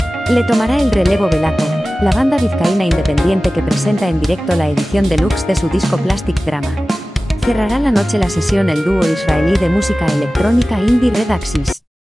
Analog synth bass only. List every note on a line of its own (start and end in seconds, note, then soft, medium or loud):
0.26 0.48 F#2 medium
0.67 0.77 C#2 medium
0.79 0.91 C2 medium
0.93 1.03 C#2 loud
1.06 1.17 D#2 loud
1.46 1.56 D#2 medium
1.59 1.80 D#3 loud
1.99 2.21 D#2 medium
2.38 2.60 F2 loud
2.91 3.13 C2 loud
3.18 3.29 C#2 loud
3.59 3.69 C#2 medium
3.71 3.93 C#3 medium
4.12 4.33 C#2 medium
4.51 4.73 F2 medium
4.92 5.02 C2 loud
5.04 5.16 A#1 medium
5.18 5.28 C2 medium
5.31 5.42 C#2 loud
5.71 5.81 C#2 medium
5.84 6.05 C#3 loud
6.25 6.46 C#2 medium
6.63 6.85 D#2 medium
7.16 7.38 F#1 loud
7.43 7.64 G#1 loud
7.69 7.91 G#1 loud
7.96 8.18 G#2 medium
8.37 8.47 F2 medium
8.49 8.71 G#2 loud
8.90 9.00 A#1 medium
9.29 9.50 C#2 loud
9.55 9.77 C#2 loud
9.82 10.04 C#2 loud
10.09 10.30 C#3 medium
10.35 10.78 D#2 loud
11.03 11.12 C#2 medium
11.29 11.39 D#2 medium
11.42 11.53 F1 medium
11.55 11.65 F#1 medium
11.68 11.73 G#1 loud